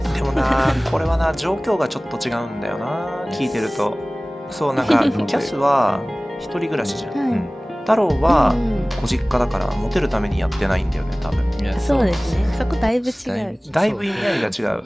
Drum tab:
HH |x-x-x---x-x-----|----------------|----------------|----------------|
CP |--------x-------|----------------|----------------|----------------|
BD |------o---o-----|----------------|----------------|----------------|

HH |----------------|x-x-x---x-x-x-xx|x-x-x---x-x-x-xx|x-x-x---x-x-x-xx|
CP |----------------|--------x-------|--------x-------|--------x-------|
BD |----------------|o---------o-----|------o---o-----|o---------o-----|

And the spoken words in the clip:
でもな、これはな、状況がちょっと違うんだよな、聞いてると。そう、なんか、 キャスは一人暮らしじゃん。はい、うん。太郎はうんご実家だから、モテるためにやってないんだよね、多分。そうですねそこだいぶ違うぶだいぶ意味合いが違う。